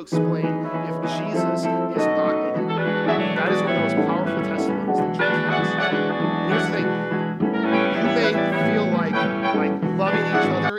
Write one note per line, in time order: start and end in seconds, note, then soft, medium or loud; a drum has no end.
0.12 1.34 E2 soft
0.12 1.35 D#3 soft
0.12 1.34 E3 soft
0.12 0.33 E3 soft
0.12 1.34 F#3 soft
0.12 0.33 B3 soft
0.12 0.34 D#4 soft
0.12 1.35 G#4 medium
0.12 0.62 B4 medium
0.12 1.35 D#5 medium
0.16 0.34 G#4 soft
0.42 0.63 E3 medium
0.42 0.63 B3 medium
0.42 0.64 D#4 medium
0.42 0.64 G#4 medium
0.63 1.35 B4 medium
0.63 1.35 C#5 soft
0.63 1.19 E5 medium
0.71 0.93 E3 soft
0.71 0.94 B3 soft
0.71 0.94 D#4 soft
0.71 0.95 G#4 soft
0.89 0.99 B4 soft
0.89 1.11 B5 soft
0.96 1.07 C#5 soft
1.02 1.23 E3 medium
1.02 1.24 B3 medium
1.02 1.24 D#4 medium
1.02 1.25 G#4 medium
1.02 1.17 D#5 soft
1.02 1.27 G#5 soft
1.12 1.24 E5 soft
1.19 1.33 E5 soft
1.19 1.29 G#5 soft
1.26 1.37 B5 soft
1.32 1.95 F2 soft
1.32 1.54 F3 soft
1.32 1.95 F3 soft
1.32 1.95 G3 soft
1.32 1.54 C4 soft
1.32 1.95 E4 soft
1.32 1.55 E4 soft
1.32 1.94 A4 soft
1.32 1.55 A4 medium
1.32 1.95 C5 medium
1.32 1.95 E5 medium
1.63 1.84 F3 medium
1.63 1.85 C4 medium
1.63 1.85 E4 medium
1.63 1.85 A4 medium
1.94 2.55 B2 soft
1.94 2.15 B2 soft
1.94 2.56 F#3 soft
1.94 2.16 F#3 soft
1.94 2.16 A3 soft
1.94 2.56 C#4 soft
1.94 2.56 D#4 soft
1.94 2.17 D#4 soft
1.94 2.57 F#4 medium
1.94 2.56 A4 medium
1.94 2.57 B4 medium
1.94 2.57 D#5 medium
2.24 2.45 B2 medium
2.24 2.46 F#3 medium
2.24 2.46 A3 medium
2.24 2.46 D#4 medium
2.24 2.49 C#5 soft
2.43 2.63 B4 soft
2.54 3.13 E2 medium
2.54 2.75 E3 medium
2.54 2.76 G#3 soft
2.54 2.77 D4 soft
2.54 2.77 F#4 medium
2.68 2.76 A4 medium
2.76 3.06 G#3 medium
2.76 3.06 D4 medium
2.76 3.05 F#4 medium
2.76 3.06 B4 medium
2.85 3.06 E3 medium
2.85 3.06 G#3 medium
2.85 3.07 D4 medium
2.85 3.07 F#4 medium
3.06 3.16 F#3 medium
3.06 3.16 G#3 soft
3.06 3.16 B3 medium
3.06 3.17 B3 medium
3.06 3.16 D4 soft
3.06 3.16 E4 medium
3.06 3.13 F#4 medium
3.06 3.15 F#4 medium
3.06 3.17 G#4 medium
3.06 3.13 G#4 medium
3.06 3.17 D5 medium
3.06 3.14 D5 medium
3.06 3.14 E5 medium
3.15 3.74 B1 medium
3.15 3.37 E3 soft
3.15 3.37 G#3 soft
3.15 3.35 A3 medium
3.15 3.33 D4 medium
3.15 3.33 F#4 medium
3.15 3.34 C#5 medium
3.19 3.38 D4 soft
3.19 3.38 F#4 soft
3.34 3.46 G#3 medium
3.34 3.46 D4 medium
3.34 3.44 F#4 medium
3.34 3.46 B4 medium
3.45 3.67 E3 medium
3.45 3.67 G#3 medium
3.45 3.64 B3 medium
3.45 3.65 F#4 medium
3.45 3.68 F#4 medium
3.45 3.65 G#4 medium
3.45 3.65 D5 medium
3.49 3.68 D4 medium
3.66 4.05 B3 medium
3.66 4.05 E4 medium
3.66 4.05 G4 medium
3.66 4.05 C#5 medium
3.75 4.22 A1 medium
3.75 3.97 A2 soft
3.75 3.97 G3 soft
3.75 3.98 B3 soft
3.75 3.98 C#4 soft
3.97 4.07 G3 medium
3.97 4.07 A3 medium
3.97 4.07 B3 medium
3.97 4.07 C#4 medium
3.97 4.07 E4 medium
4.07 4.27 A2 medium
4.07 4.28 G3 medium
4.07 4.28 B3 medium
4.07 4.28 C#4 medium
4.24 4.36 G1 medium
4.24 4.36 G3 medium
4.24 4.36 C#4 medium
4.24 4.36 E4 medium
4.24 4.36 B4 medium
4.36 4.95 E1 medium
4.36 4.57 A2 soft
4.36 4.68 G3 medium
4.36 4.58 G3 soft
4.36 4.58 B3 medium
4.36 4.68 C#4 medium
4.36 4.59 C#4 soft
4.36 4.68 E4 medium
4.36 4.68 A4 medium
4.57 4.67 G3 medium
4.57 4.67 A3 medium
4.57 4.67 B3 medium
4.57 4.67 C#4 medium
4.57 4.67 E4 medium
4.66 4.88 A2 medium
4.66 4.88 G3 medium
4.66 4.88 B3 medium
4.66 4.89 C#4 medium
4.87 4.98 F#3 medium
4.87 4.98 G#3 medium
4.87 4.98 B3 medium
4.87 4.98 D4 medium
4.87 4.98 F#4 medium
4.98 5.27 E1 medium
4.98 5.19 E3 medium
4.98 5.19 G#3 medium
4.98 5.20 D4 medium
4.98 5.20 F#4 medium
5.18 5.46 G#3 medium
5.18 5.46 D4 medium
5.18 5.47 F#4 medium
5.18 5.46 B4 loud
5.28 5.57 D#2 medium
5.28 5.49 E3 medium
5.28 5.50 G#3 medium
5.28 5.50 D4 medium
5.28 5.50 F#4 medium
5.48 5.79 B3 medium
5.48 5.76 F#4 medium
5.48 5.78 G#4 medium
5.48 5.57 G#4 medium
5.48 5.79 D5 loud
5.48 5.56 D5 medium
5.48 5.56 E5 medium
5.48 5.56 F#5 medium
5.59 6.17 B1 medium
5.59 5.79 E3 soft
5.59 5.80 G#3 soft
5.59 5.81 D4 soft
5.59 5.81 F#4 medium
5.77 5.89 A3 medium
5.77 5.89 D4 medium
5.77 5.89 F#4 medium
5.77 5.86 G#4 loud
5.77 5.89 C#5 medium
5.77 5.86 D5 medium
5.77 5.86 E5 medium
5.77 5.86 F#5 loud
5.90 6.10 E3 soft
5.90 6.07 F#3 soft
5.90 6.10 G#3 medium
5.90 6.09 G#3 medium
5.90 6.08 G#3 soft
5.90 6.08 B3 soft
5.90 6.09 D4 medium
5.90 6.08 D4 soft
5.90 6.11 D4 medium
5.90 6.08 E4 medium
5.90 6.09 F#4 medium
5.90 6.11 F#4 medium
5.90 6.09 B4 medium
6.08 6.50 B3 medium
6.08 6.48 F#4 medium
6.08 6.50 G#4 medium
6.08 6.50 D5 loud
6.19 6.77 E2 medium
6.19 6.40 E3 soft
6.19 7.05 F#3 medium
6.19 6.41 G#3 soft
6.19 7.05 G#3 soft
6.19 7.05 B3 soft
6.19 7.05 D4 medium
6.19 6.41 D4 medium
6.19 7.05 E4 medium
6.19 6.42 F#4 soft
6.48 6.71 E3 medium
6.48 6.71 G#3 medium
6.48 6.57 A3 medium
6.48 6.58 D4 medium
6.48 6.58 F#4 medium
6.48 6.64 G#4 medium
6.48 6.58 C#5 medium
6.48 6.63 D5 medium
6.48 6.63 E5 medium
6.48 6.63 F#5 medium
6.52 6.72 D4 medium
6.52 6.72 F#4 medium
6.68 7.26 G#3 medium
6.68 7.26 D4 medium
6.68 7.26 F#4 medium
6.68 7.25 B4 medium
6.79 7.37 B2 medium
6.79 7.01 E3 soft
6.79 7.01 G#3 soft
6.83 7.02 D4 soft
6.83 7.03 F#4 soft
7.10 7.31 E3 medium
7.10 7.31 G#3 medium
7.10 7.32 D4 medium
7.10 7.32 F#4 medium
7.40 7.86 A2 medium
7.40 7.61 A2 soft
7.40 8.25 G3 medium
7.40 7.62 G3 soft
7.40 8.25 A3 medium
7.40 8.25 B3 soft
7.40 7.62 B3 soft
7.40 8.26 C#4 soft
7.40 7.63 C#4 medium
7.40 8.26 E4 medium
7.53 7.61 A#4 medium
7.63 7.92 G3 medium
7.63 7.92 C#4 medium
7.63 7.92 E4 medium
7.63 7.92 B4 medium
7.71 7.91 A2 medium
7.71 7.92 G3 medium
7.71 7.92 B3 medium
7.71 7.93 C#4 medium
7.71 7.84 A4 medium
7.71 7.84 B4 medium
7.71 7.84 C#5 medium
7.71 7.84 G5 medium
7.90 8.03 B3 medium
7.90 8.03 E4 medium
7.90 8.02 G4 medium
7.90 8.04 D5 medium
7.90 muted upright bass stroke soft
8.00 8.59 E2 medium
8.00 8.22 A2 soft
8.00 8.22 G3 soft
8.00 8.23 B3 medium
8.00 8.21 B3 medium
8.00 8.21 E4 medium
8.00 8.20 G4 medium
8.00 8.21 C#5 medium
8.05 8.24 C#4 soft
8.21 8.26 G3 medium
8.21 8.26 C#4 medium
8.21 8.27 E4 medium
8.21 8.27 B4 medium
8.31 8.52 A2 medium
8.31 8.52 G3 medium
8.31 8.52 B3 medium
8.31 8.50 B3 medium
8.31 8.53 C#4 medium
8.31 8.50 E4 medium
8.31 8.51 G4 medium
8.31 8.51 D5 medium
8.52 8.90 B3 medium
8.52 8.90 E4 medium
8.52 8.90 G4 medium
8.52 8.90 C#5 loud
8.61 9.07 A1 medium
8.61 8.82 A2 soft
8.61 8.83 G3 soft
8.61 8.83 B3 soft
8.65 8.84 C#4 soft
8.92 9.12 A2 medium
8.92 9.13 G3 medium
8.92 9.13 B3 medium
8.92 9.14 C#4 medium
9.11 9.20 A#1 medium
9.11 9.23 G3 medium
9.11 9.24 C#4 medium
9.11 9.24 E4 medium
9.11 9.20 A4 medium
9.11 9.20 B4 medium
9.11 9.23 B4 medium
9.11 9.20 C#5 medium
9.11 9.20 G5 loud
9.21 9.68 E1 medium
9.21 9.43 A2 soft
9.21 9.43 G3 soft
9.21 9.44 B3 soft
9.26 9.55 G3 medium
9.26 9.45 C#4 soft
9.26 9.55 C#4 medium
9.26 9.55 E4 medium
9.26 9.55 A4 medium
9.42 9.50 A4 medium
9.42 9.50 B4 medium
9.42 9.50 C#5 medium
9.42 9.50 G5 loud
9.53 9.74 A2 medium
9.53 9.70 G3 medium
9.53 9.74 G3 medium
9.53 9.70 A3 medium
9.53 9.70 B3 medium
9.53 9.74 B3 medium
9.53 9.71 C#4 medium
9.53 9.74 C#4 medium
9.53 9.71 E4 medium
9.71 muted upright bass stroke soft
9.82 10.40 E1 medium
9.82 10.03 E3 soft
9.82 10.03 G#3 medium
9.82 10.04 D4 medium
9.82 10.05 F#4 medium
10.05 10.32 G#3 medium
10.05 10.32 D4 medium
10.05 10.32 F#4 medium
10.05 10.32 B4 medium
10.12 10.33 E3 medium
10.12 10.33 G#3 medium
10.12 10.34 D4 medium
10.12 10.34 F#4 medium
10.32 10.43 F#3 medium
10.32 10.43 G#3 medium
10.32 10.43 B3 medium
10.32 10.70 B3 medium
10.32 10.43 D4 medium
10.32 10.43 E4 medium
10.32 10.70 F#4 medium
10.32 10.40 G#4 medium
10.32 10.70 G#4 medium
10.32 10.40 D5 medium
10.32 10.70 D5 medium
10.32 10.40 E5 medium
10.32 10.41 F#5 medium
10.42 10.70 G#1 medium
10.42 10.63 E3 soft
10.42 10.64 G#3 soft
10.42 10.64 D4 medium
10.42 10.64 F#4 medium
10.64 10.70 G#4 medium
10.64 10.70 D5 medium
10.64 10.70 E5 medium
10.64 10.70 F#5 loud